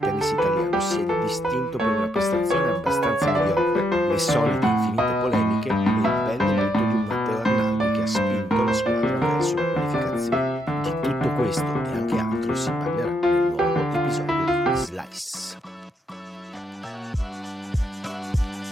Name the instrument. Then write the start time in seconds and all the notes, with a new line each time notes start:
grand piano
Already playing: D3
0.03 G4
0.21 A4
0.38 E3 B4
0.57 F3
0.73 G3 G4
0.90 F3
1.09 E3 A4
1.45 B4
1.80 A3 C#5
2.16 G3 D5
2.32 F3
2.50 E3 C#5
2.86 C#3 B4
3.03 C#5
3.21 D3 D5
3.27 E5
3.35 D5
3.40 E3
3.57 F3 B4
3.75 G3
3.92 F3 C5
4.10 E3
4.28 D3 D5
4.46 C3
4.63 A2 F#5
4.98 B2 D#5
5.33 A2
5.70 G2
5.86 A2
6.04 B2 E5
6.40 G2 C5
6.58 D5
6.75 A2
7.11 B2
7.45 A2 C5
7.80 D5
8.15 G2 C5
8.51 A2 A#4
8.68 C5
8.86 A#2 D5
9.03 C3
9.22 D3 A#4
9.39 F3
9.57 E3 C5
9.76 D3
9.94 C3 D5
10.13 A#2
10.32 C3 E5
10.67 D3
10.85 E3
11.03 C3
11.21 D3
11.38 E3
11.57 D3
11.75 C3
11.93 A#2
12.12 A2
12.31 A#2
12.49 C3
12.67 D3
12.86 E3
13.04 F3
13.23 F3 F4
13.59 E3 G4
13.76 D3
13.94 F4
14.29 E4
14.48 F4
14.66 C3 G4
14.83 A#2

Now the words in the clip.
tennis italiano si è distinto per una prestazione abbastanza mediocre, le solite infinite polemiche e il bel debutto di un Matteo Arnaldi che ha spinto la squadra verso la qualificazione. Di tutto questo e anche altro si parlerà nel nuovo episodio di Slice.